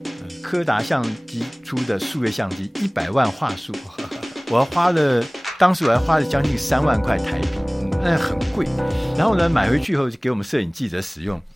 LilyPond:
<<
  \new Staff \with { instrumentName = "Tine electric piano" } { \time 4/4 \key c \major \tempo 4 = 122 <e c' d' b'>1~ | <e c' d' b'>1~ | <e c' d' b'>2. r4 | <e c' d' b'>4.~ <e c' d' b'>16 <e c' d' b'>2~ <e c' d' b'>16 |
<e c' d' b'>4.~ <e c' d' b'>16 <e c' d' b'>2~ <e c' d' b'>16 | }
  \new Staff \with { instrumentName = "Analog synth bass" } { \clef bass \time 4/4 \key c \major r1 | r1 | r1 | c,16 r8 g,,8. c,8. c,16 r16 c,16 r16 c,8. |
c,16 r8 g,,8. c,8. c,16 r16 c,16 r16 c,8. | }
  \new DrumStaff \with { instrumentName = "Drums" } \drummode { \time 4/4 <hh sn>16 hh16 hho16 hh16 hh16 hh16 <hho sn>16 hh16 <hh sn>16 hh16 hho16 <hh sn>16 hh16 hh16 <hho sn>16 hh16 | <hh sn>16 hh16 <hho sn>16 hh16 <hh sn>16 hh16 <hho sn>16 hh16 <hh sn>16 hh16 <hho sn>16 hh16 <hh sn>16 hh16 <hho sn>16 hh16 | <hh sn>16 <hh sn>16 <hho sn>16 <hh sn>16 <hh sn>16 <hh sn>16 <hho sn>16 <hh sn>16 <hh sn>16 <hh sn>16 <hho sn>16 <hh sn>16 hc8. hc16 | <cymc hh bd>16 hh16 hho16 hh16 <hh bd sn>16 hh16 hho16 hh16 <hh bd>16 hh16 hho16 hh16 <hh bd sn>16 hh16 hho16 hh16 |
<hh bd>16 hh16 hho16 hh16 <hh bd sn>16 hh16 hho16 hh16 <hh bd>16 hh16 hho16 hh16 <hh bd sn>16 hh16 hho16 hh16 | }
>>